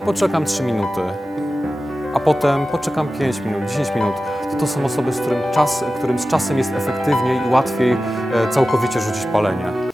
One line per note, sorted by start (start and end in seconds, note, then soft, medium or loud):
0.02 1.59 G2 medium
0.17 0.38 D4 soft
0.29 0.51 G4 soft
0.44 0.65 B4 soft
0.56 0.78 D5 medium
0.69 0.91 G5 soft
0.83 1.04 B5 medium
0.97 1.18 G5 medium
1.09 1.31 B4 soft
1.23 1.45 D4 soft
1.37 1.58 D3 soft
1.50 1.64 D4 soft
1.63 3.19 D2 medium
1.77 1.98 D4 soft
1.89 2.11 F#4 medium
2.04 2.25 C5 soft
2.16 2.38 D5 medium
2.30 2.51 F#5 medium
2.42 2.64 C6 medium
2.56 2.78 F#5 medium
2.69 2.90 C5 soft
2.82 3.04 D4 soft
2.96 3.17 A2 soft
3.08 3.22 D4 medium
3.21 4.74 G2 medium
3.35 3.57 D4 medium
3.48 3.70 G4 medium
3.62 3.83 B4 medium
3.75 3.96 D5 medium
3.88 4.09 G5 medium
4.01 4.22 B5 medium
4.14 4.34 G5 medium
4.26 4.47 B4 medium
4.39 4.60 D4 medium
4.52 4.73 D3 medium
4.65 4.78 D4 medium
4.78 6.30 B2 medium
4.92 5.13 D4 medium
5.04 5.25 G4 medium
5.17 5.38 B4 medium
5.30 5.51 D5 medium
5.43 5.64 G5 medium
5.56 5.77 B5 medium
5.69 5.90 G5 medium
5.82 6.03 B4 medium
5.95 6.16 D4 medium
6.08 6.29 B3 medium
6.21 6.34 D4 medium
6.33 7.86 G2 medium
6.47 6.68 E4 medium
6.61 6.81 G4 medium
6.73 6.94 B4 medium
6.87 7.07 E5 medium
7.00 7.20 G5 medium
7.12 7.33 B5 loud
7.26 7.47 G5 medium
7.39 7.59 B4 medium
7.51 7.72 E4 medium
7.65 7.86 G3 medium
7.78 7.91 E4 medium
7.91 9.43 A2 medium
8.04 8.24 E4 medium
8.17 8.37 F#4 medium
8.30 8.51 C5 medium
8.43 8.64 E5 medium
8.56 8.77 F#5 medium
8.68 8.89 C6 loud
8.82 9.03 F#5 medium
8.95 9.15 C5 medium
9.08 9.29 E4 medium
9.21 9.42 E3 medium
9.34 9.47 E4 medium
9.47 9.90 B2 medium
9.61 9.82 D#4 medium
9.75 9.90 F#4 medium